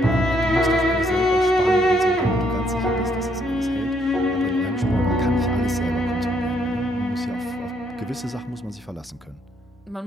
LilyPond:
<<
  \new Staff \with { instrumentName = "Grand piano" } { \time 4/4 \key b \minor \tempo 4 = 46 b,,8 <fis' ais' fis''>4 <fis' ais' fis''>8 b,,8 <fis' ais' fis''>4 <fis' ais' fis''>8 | <b,, fis, fis b d' fis'>1 | }
  \new Staff \with { instrumentName = "Cello" } { \time 4/4 \key b \minor e'4 fis'4 ais4 cis'4 | b1 | }
>>